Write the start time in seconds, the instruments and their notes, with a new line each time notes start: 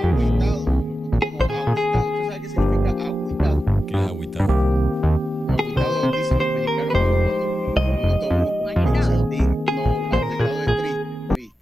Already playing: tine electric piano F3 G#3 D#4 G5
0.03 analog synth bass F2
0.11 analog synth bass A#1, tine electric piano D#3 A#3 C4 G#4
0.67 analog synth bass C2
1.12 analog synth bass A#1
1.22 clean electric guitar G#4
1.39 analog synth bass A#1, clean electric guitar C5
1.50 clean electric guitar G#4
1.67 analog synth bass A#2
1.77 clean electric guitar G#4
1.94 analog synth bass A#1
2.56 analog synth bass G1, tine electric piano F3 A#3 D4 G4
3.30 analog synth bass D2
3.39 analog synth bass D2
3.67 analog synth bass G1
3.94 analog synth bass G2
4.39 analog synth bass G2
4.47 analog synth bass C2, tine electric piano D#3 A#3 C4 G4
5.03 analog synth bass D#2
5.49 analog synth bass C2
5.59 clean electric guitar G#4
5.76 analog synth bass C2, clean electric guitar C5
6.03 analog synth bass C3
6.13 clean electric guitar C5
6.31 analog synth bass C2
6.39 tine electric piano D#3 A#3 C4 G4, clean electric guitar C5
6.67 clean electric guitar A#4
6.90 analog synth bass F1, tine electric piano F3 G#3 D#4, clean electric guitar B4
6.95 tine electric piano G4, clean electric guitar C5
7.67 analog synth bass C2
7.76 analog synth bass C2, clean electric guitar D#5
8.03 analog synth bass F1
8.30 analog synth bass F2
8.76 analog synth bass F2
8.83 analog synth bass A#1, tine electric piano D#3 A#3 C4 G#4
9.39 analog synth bass C2
9.68 clean electric guitar G#4
9.85 analog synth bass A#1
10.12 analog synth bass A#1, clean electric guitar C5
10.22 clean electric guitar A#4
10.39 analog synth bass A#2, clean electric guitar G#4
10.67 analog synth bass A#1, clean electric guitar G#4
11.29 analog synth bass G1, tine electric piano F3 A#3 D4 G4